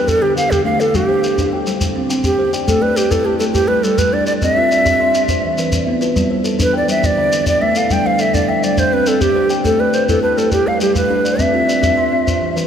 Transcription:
Already playing: C5 G5
0.08 G4 A4, shekere
0.22 D3 G4
0.36 D3 A4 F5, shekere
0.51 G4, shekere
0.65 A3 D4 F5
0.79 E4 A4, shekere
0.94 G3 G4, shekere
1.08 G3 C5
1.24 A4, shekere
1.38 D4 A4, shekere
1.52 G3 G5
1.66 G3 C5, shekere
1.81 G4, shekere
1.96 C4
2.10 C4 G5, shekere
2.24 G4, shekere
2.39 G4 C5
2.53 D5 G5, shekere
2.67 A3 A4, shekere
2.81 A3 B4 D5
2.97 G4 B4, shekere
3.11 E4 A4 B4, shekere
3.25 A3 G4 A5
3.39 A3 A4 D5, shekere
3.53 G4 A4, shekere
3.68 G3 B4
3.83 G3 A4 D5, shekere
3.98 B4, shekere
4.13 D4 G4 D5
4.27 A4 D5, shekere
4.42 C4 D#5, shekere
4.56 C4 F4 E5
4.71 D5, shekere
4.85 G4 D5, shekere
5.00 C4 C6
5.14 C4 F4, shekere
5.28 C5, shekere
5.45 E3
5.58 E3 B4, shekere
5.72 shekere
5.87 B3 E4
6.01 F4 B4, shekere
6.16 G3, shekere
6.30 G3 C5
6.44 A4, shekere
6.59 D4 A4 B4, shekere
6.73 G3 D5 G5
6.88 G3 C5 E5, shekere
7.02 G4 D5, shekere
7.18 D3
7.32 D3, shekere
7.46 D5, shekere
7.61 A3 D4 E5
7.75 E4 A4 F5, shekere
7.90 G3 G5, shekere
8.05 G3 C5 F5
8.19 A4 E5, shekere
8.34 D4 A4 D5, shekere
8.48 G3 E5 G5
8.63 G3 C5 D5, shekere
8.78 G4 C5, shekere
8.93 C4 B4
9.06 C4 A4 G5, shekere
9.21 G4, shekere
9.36 G4 C5
9.50 D5 G5, shekere
9.64 A3 A4, shekere
9.79 A3 B4 D5
9.94 B4 C5, shekere
10.08 E4 A4 B4, shekere
10.23 A3 B4 A5
10.37 A3 A4 D5, shekere
10.52 G4 A4, shekere
10.67 G3 F5
10.81 G3 G4 D5, shekere
10.95 B4, shekere
11.10 D4 G4
11.25 A4 D5, shekere
11.39 C4 E5, shekere
11.54 C4 F4
11.68 D5, shekere
11.82 G4 D5, shekere
11.97 C4 C6
12.12 C4 F4
12.27 C5, shekere
12.41 E3
12.56 E3 B4, shekere

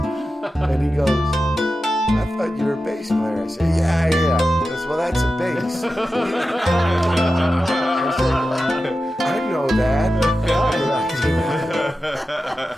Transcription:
Already playing: E4
0.03 D4 E4 F4
0.55 D2 D3
1.05 A3 D4 F4 D5
1.33 C5
1.57 A3 D4 F4 B4
1.84 A4
2.08 A1 A3 F4
2.59 A3 D4 F4
3.10 A3 D4 F4 F5
3.36 D5
3.60 E2 E3
4.10 B3 E4 G#4 D5
4.39 C5
4.60 B3 E4 G#4
4.65 B4
5.12 B1 B2 B4
5.63 B3 E4 G#4
6.14 B3 E4 G#4
6.65 F2 F3 C4 C5
7.16 C4 F4 A4 E5
7.68 C4 F4 A4 D5
8.17 C2 C3 C5
8.58 B4
8.68 C4 F4 A4
9.19 C4 F4 A4
9.69 A1 A3 E4
10.21 E4 A4 C5 D5
10.48 C5
10.72 E4 A4 C5
11.09 B4
11.22 E2 E3 A4
11.73 D4 E4 A4 C5

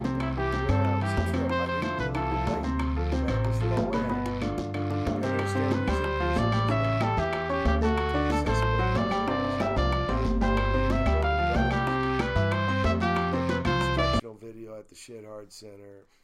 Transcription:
Already playing: C2
0.04 C3 C4 C5, low bongo, high conga, short guiro
0.15 low bongo
0.20 E4, high bongo, high conga, high timbale, long guiro, claves
0.36 E3 E4 G4, high conga
0.52 C3 C4 C5, high bongo, high conga, high timbale, low timbale, short guiro
0.68 G2 C3 C4 A4 C5, high bongo, high conga, high timbale, short guiro, claves
0.85 high bongo, high conga, long guiro
1.01 E3 E4 G4, high bongo, high conga, high timbale
1.17 F2, high bongo, low bongo, high conga, low timbale, short guiro
1.33 C3 C4 C5, high bongo, high conga, high timbale, short guiro, claves
1.50 C3 C4 C5, high bongo, high conga, long guiro
1.66 C5, high bongo, high conga, high timbale
1.82 F3 E4 F4 C5, high bongo, high conga, high timbale, low timbale, short guiro, claves
1.99 C2 B4, high bongo, short guiro
2.15 E3 E4 F4 A4, high bongo, high conga, high timbale, long guiro, claves
2.31 F3 E4 F4, high conga
2.47 D2, high bongo, low bongo, high conga, high timbale, low timbale, short guiro
2.63 C3 C4 C5, high bongo, high conga, short guiro
2.79 high bongo, high conga, high timbale, long guiro, claves
2.96 F3 F4 A4, high conga
3.12 C3 C4 C5, high bongo, high conga, high timbale, low timbale, short guiro
3.28 A1 C3 C4 C5, high bongo, high conga, high timbale, short guiro, claves
3.45 high bongo, high conga, long guiro
3.61 F3 F4 A4, high bongo, high conga, high timbale
3.77 G1, high bongo, low bongo, high conga, low timbale, short guiro
3.93 B2 B3 B4, high bongo, high conga, high timbale, short guiro, claves
4.09 B2 B3 B4, high bongo, high conga, long guiro
4.26 high bongo, high timbale
4.41 D3 D4 F4, high conga, high timbale, low timbale, short guiro, claves
4.58 G2, high bongo, short guiro
4.74 D3 D4 F4, low bongo, high conga, high timbale, long guiro, claves
4.90 D3 D4 F4, low bongo, high conga
5.06 G2, low bongo, high conga, high timbale, low timbale, short guiro
5.23 C3 C4 G4 C5, low bongo, high conga, short guiro
5.39 high bongo, high conga, high timbale, long guiro, claves
5.55 C3 C4 C5, high bongo
5.71 B4, high bongo, high conga, high timbale, low timbale, short guiro
5.87 D2 G3 G4 C5 G5, high bongo, high conga, low conga, high timbale, short guiro, claves
6.03 high bongo, high conga, long guiro
6.20 F3 F4 F5, high bongo, high conga
6.36 A1 D5, high bongo, low bongo, high conga, high timbale, low timbale, short guiro
6.52 G3 G4 G5, high conga, high timbale, short guiro, claves
6.68 C#3 C#4 C#5 E5, high bongo, high conga, long guiro
6.84 high bongo, high conga, high timbale
7.00 G3 G4 A4 G5, high bongo, high conga, high timbale, low timbale, short guiro, claves
7.17 E2 E3 E4 G4 E5, high bongo, short guiro
7.33 high bongo, high conga, high timbale, long guiro, claves
7.49 C#4 G4 C#5 C#6, high bongo, high conga
7.65 D2 G4, high bongo, low bongo, high conga, high timbale, low timbale, short guiro
7.81 A3 F#4 A4 A5, high conga, short guiro
7.97 high bongo, high conga, high timbale, long guiro, claves
8.14 D3 D4 D5, high bongo, high conga
8.30 A4, high bongo, high conga, high timbale, low timbale, short guiro
8.46 A1 A3 A4 C5 A5, high bongo, high conga, low conga, high timbale, short guiro, claves
8.62 high bongo, high conga, long guiro
8.79 F#3 F#4 F#5, high bongo, high conga
8.95 G1 D5, high bongo, low bongo, high conga, high timbale, low timbale, short guiro
9.11 G3 G4 G5, high conga, high timbale, short guiro, claves
9.27 C3 C4 C5 D5, high bongo, high timbale, long guiro
9.44 high bongo, high conga, high timbale
9.60 G3 G4 E5 G5, high bongo, high conga, low timbale, short guiro, claves
9.76 C2 F3 F4 D5 F5, high bongo, high timbale, short guiro
9.92 high bongo, high conga, long guiro, claves
10.08 A1 C4 C5 C6, high bongo, high conga, low timbale
10.25 G1, high bongo, low bongo, high conga, short guiro
10.41 G3 G4 C5 G5, high conga, low timbale, short guiro
10.57 high bongo, high timbale, long guiro, claves
10.74 C3 C4 C5, high bongo, high conga
10.90 E5, high bongo, high conga, high timbale, low timbale, short guiro
11.06 D2 G3 G4 G5, high bongo, high conga, low conga, high timbale, short guiro, claves
11.22 F5, high bongo, high conga, long guiro
11.38 F3 F4 F5, high bongo, high conga
11.54 C2 G5, high bongo, low bongo, high conga, high timbale, low timbale, short guiro
11.70 G3 G4 G5, high conga, high timbale, short guiro, claves
11.87 C3 C4 C5, high bongo, high conga, long guiro
12.03 high bongo, high conga, high timbale
12.19 G3 G4 B4 G5, high bongo, high conga, high timbale, low timbale, short guiro, claves
12.35 G2 E3 E4 E5, high bongo, short guiro
12.51 C5, high bongo, high conga, high timbale, long guiro, claves
12.68 C4 C5 C6, high bongo, high conga
12.84 F2 E5, high bongo, low bongo, high conga, high timbale, low timbale, short guiro
13.00 F3 F4 G4 F5, high conga, short guiro
13.16 high bongo, high conga, high timbale, long guiro, claves
13.33 C3 C4 C5, high bongo, high conga
13.49 B4, high bongo, high conga, high timbale, low timbale, short guiro
13.65 C2 F3 F4 C5 F5, high bongo, high conga, low conga, high timbale, short guiro, claves
13.81 high bongo, high conga, low conga, long guiro
13.97 E3 E4 D5 E5, high bongo, high conga
14.13 G1, high bongo, low bongo, high conga, high timbale, low timbale, short guiro

